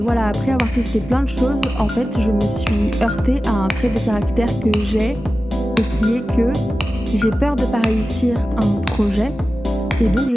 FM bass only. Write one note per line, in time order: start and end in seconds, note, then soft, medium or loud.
0.08 0.21 A1 loud
0.34 0.46 A2 loud
0.49 0.82 E2 loud
0.86 1.34 A1 medium
1.37 1.74 A1 medium
1.79 1.87 A1 medium
2.15 2.27 A1 loud
2.41 2.53 A2 loud
2.56 2.89 E2 loud
2.93 3.41 A1 medium
3.44 3.87 A1 loud
3.86 3.94 E1 loud
3.96 4.08 A2 medium
4.11 4.20 A1 medium
4.22 4.34 A1 loud
4.48 4.60 A2 loud
4.63 4.96 E2 loud
5.00 5.48 A1 medium
5.51 5.88 A1 medium
5.92 6.01 A1 medium
6.29 6.41 A1 loud
6.55 6.67 A2 loud
6.70 7.03 E2 loud
7.06 7.55 A1 medium
7.58 7.70 A1 loud
8.10 8.32 E2 medium
8.36 8.48 A1 loud
8.62 8.74 A2 loud
8.77 9.10 E2 medium
9.13 9.62 A1 medium
9.65 10.01 A1 medium
10.06 10.15 A1 medium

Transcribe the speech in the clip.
voilà, après avoir testé plein de choses, en fait, je me suis heurtée à un trait de caractère que j'ai et qui est que j'ai peur de pas réussir un projet et donc je